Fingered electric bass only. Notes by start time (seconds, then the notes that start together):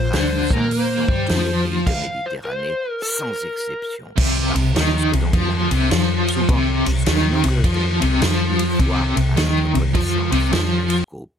Already playing: A#1
0.14 D2
0.51 A#2
1.09 G2
1.30 F2
4.18 C2
4.55 C2
4.76 D#2
5.13 C2
5.33 F2
5.71 C2
5.91 F2
6.49 C2
6.87 C2
7.07 D#2
7.44 C2
7.64 F2
8.02 C2
8.22 F2
8.80 C2
9.17 C2
9.38 D#2
9.75 C2
9.95 F2
10.32 C2
10.52 F2